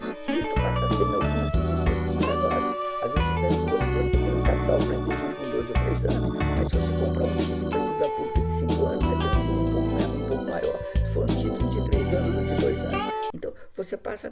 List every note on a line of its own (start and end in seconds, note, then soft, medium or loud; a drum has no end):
0.00 0.12 F#3 medium
0.00 0.11 A3 medium
0.00 0.11 B3 medium
0.00 0.12 D4 medium
0.00 0.11 D#4 medium
0.00 0.12 D#4 medium
0.00 0.12 F#4 medium
0.00 0.11 A4 medium
0.08 0.73 D#4 medium
0.08 0.73 A4 medium
0.08 0.74 D5 medium
0.24 open hi-hat medium
0.28 0.42 D#4 medium
0.41 0.58 A4 medium
0.41 muted fingered electric bass stroke soft
0.56 1.08 B1 loud
0.56 0.77 F#3 medium
0.56 0.77 D4 medium
0.56 0.77 D#4 medium
0.56 0.76 A4 medium
0.56 0.74 B4 medium
0.56 kick medium
0.56 open hi-hat soft
0.76 1.22 D5 loud
0.89 1.48 A3 medium
0.89 1.48 D4 medium
0.89 1.48 D#4 medium
0.89 1.48 A4 medium
0.89 snare loud
0.89 open hi-hat medium
1.21 1.48 D2 medium
1.21 1.42 F#3 medium
1.21 1.42 D4 medium
1.21 1.42 D#4 medium
1.21 1.41 A4 medium
1.21 1.86 E5 loud
1.21 open hi-hat medium
1.53 2.58 E2 loud
1.53 2.71 G3 medium
1.53 2.72 B3 medium
1.53 2.72 D4 medium
1.53 2.72 F#4 medium
1.53 1.79 F#4 medium
1.53 1.80 G4 medium
1.53 1.80 D5 medium
1.53 kick loud
1.53 open hi-hat medium
1.86 2.07 G3 medium
1.86 2.07 B3 medium
1.86 2.07 D4 medium
1.86 2.06 F#4 medium
1.86 kick medium
1.86 open hi-hat soft
2.05 2.36 G3 medium
2.05 2.37 F#4 medium
2.05 2.37 D5 medium
2.19 snare loud
2.19 open hi-hat medium
2.23 3.16 D5 loud
2.51 2.72 G3 medium
2.51 2.72 B3 medium
2.51 2.71 D4 medium
2.51 2.71 F#4 medium
2.51 open hi-hat medium
2.67 3.33 F#4 medium
2.67 3.33 G4 medium
2.67 3.33 D5 medium
2.85 open hi-hat medium
3.17 3.68 E2 loud
3.17 3.37 G3 medium
3.17 3.37 B3 medium
3.17 3.37 D4 medium
3.17 3.36 F#4 medium
3.17 3.34 B4 loud
3.17 kick medium
3.17 open hi-hat medium
3.37 3.67 A4 loud
3.48 4.07 G3 medium
3.48 4.07 B3 medium
3.48 4.07 D4 medium
3.48 4.08 F#4 medium
3.48 snare loud
3.48 open hi-hat medium
3.68 3.85 G4 loud
3.80 4.07 C2 medium
3.80 4.02 G3 medium
3.80 4.02 B3 medium
3.80 4.01 D4 medium
3.80 4.01 F#4 medium
3.80 open hi-hat medium
3.85 5.74 F#4 loud
4.13 5.17 B1 loud
4.13 5.31 A3 medium
4.13 5.31 D4 medium
4.13 4.38 D#4 medium
4.13 5.32 D#4 medium
4.13 5.32 F#4 medium
4.13 4.38 A4 medium
4.13 4.39 D5 medium
4.13 kick loud
4.13 open hi-hat medium
4.45 4.67 D#3 medium
4.45 4.66 A3 medium
4.45 4.66 D4 medium
4.45 4.66 F#4 medium
4.45 kick medium
4.45 open hi-hat soft
4.61 4.95 F#4 medium
4.61 4.95 A4 medium
4.61 4.95 D5 loud
4.78 snare loud
4.78 open hi-hat medium
5.11 5.32 D#3 medium
5.11 5.32 A3 medium
5.11 5.31 D4 medium
5.11 5.31 F#4 medium
5.11 open hi-hat medium
5.27 5.93 D#4 medium
5.27 5.93 A4 medium
5.27 5.93 D5 medium
5.43 open hi-hat medium
5.60 muted fingered electric bass stroke soft
5.75 6.28 B1 loud
5.75 5.97 D#3 medium
5.75 5.96 A3 medium
5.75 5.96 D4 medium
5.75 5.96 F#4 medium
5.75 kick loud
5.75 open hi-hat medium
5.93 snare soft
6.08 6.67 A3 loud
6.08 6.67 D4 medium
6.08 6.67 D#4 medium
6.08 6.67 F#4 loud
6.08 snare medium
6.24 high tom medium
6.40 6.67 D2 medium
6.40 6.62 D#3 medium
6.40 6.61 A3 medium
6.40 6.61 D4 medium
6.40 6.61 F#4 medium
6.40 mid tom loud
6.57 floor tom medium
6.72 7.77 E2 loud
6.72 7.91 G3 medium
6.72 7.91 B3 medium
6.72 7.91 D4 medium
6.72 6.97 F#4 medium
6.72 7.91 F#4 medium
6.72 6.97 G4 medium
6.72 6.98 D5 medium
6.72 kick loud
6.72 closed hi-hat medium
7.05 closed hi-hat medium
7.22 7.55 G3 medium
7.22 7.55 F#4 medium
7.22 7.55 D5 medium
7.38 snare loud
7.38 closed hi-hat medium
7.71 8.98 A4 medium
7.71 closed hi-hat medium
7.88 8.53 F#4 medium
7.88 8.53 G4 medium
7.88 8.53 B4 medium
8.03 closed hi-hat medium
8.36 8.88 E2 medium
8.36 kick medium
8.36 closed hi-hat medium
8.68 9.27 G3 medium
8.68 9.27 B3 medium
8.68 9.27 D4 medium
8.68 9.28 F#4 medium
8.68 snare loud
8.68 closed hi-hat medium
9.01 9.27 E2 loud
9.01 9.20 E4 medium
9.01 kick medium
9.01 closed hi-hat medium
9.19 9.35 G4 medium
9.19 snare soft
9.32 10.37 A1 medium
9.32 10.51 G3 medium
9.32 10.51 B3 medium
9.32 10.51 C4 medium
9.32 10.51 E4 medium
9.32 9.97 E4 medium
9.32 9.58 G4 medium
9.32 9.57 B4 medium
9.32 9.58 C5 medium
9.32 kick loud
9.32 closed hi-hat medium
9.66 closed hi-hat medium
9.81 10.14 G4 medium
9.81 10.15 A4 medium
9.81 10.14 B4 medium
9.98 10.15 G4 medium
9.98 snare loud
9.98 closed hi-hat medium
10.16 10.31 A4 medium
10.31 10.47 B4 medium
10.31 closed hi-hat medium
10.47 11.12 G4 medium
10.47 11.12 B4 medium
10.47 11.13 C5 medium
10.47 11.42 D5 medium
10.63 closed hi-hat medium
10.80 muted fingered electric bass stroke soft
10.95 11.47 A1 medium
10.95 kick medium
10.95 closed hi-hat medium
11.28 11.87 G3 medium
11.28 11.87 B3 medium
11.28 11.87 C4 medium
11.28 11.87 E4 loud
11.28 snare loud
11.28 closed hi-hat medium
11.45 11.60 A4 medium
11.60 11.86 B1 medium
11.60 11.92 E4 medium
11.60 kick medium
11.60 closed hi-hat medium
11.92 12.96 E1 loud
11.92 13.10 G3 medium
11.92 13.10 B3 medium
11.92 13.10 D4 medium
11.92 12.18 F#4 medium
11.92 12.24 G4 medium
11.92 12.18 G4 medium
11.92 12.18 D5 medium
11.92 13.10 F#5 medium
11.92 kick loud
11.92 closed hi-hat medium
12.11 snare soft
12.24 12.73 G4 medium
12.24 closed hi-hat medium
12.43 12.75 G4 medium
12.43 12.76 D5 medium
12.43 12.75 F#5 medium
12.57 snare loud
12.57 closed hi-hat medium
12.90 13.30 A4 medium
12.90 closed hi-hat medium
13.08 13.30 F#4 medium
13.08 13.30 G4 medium
13.08 13.30 D5 medium
13.22 closed hi-hat medium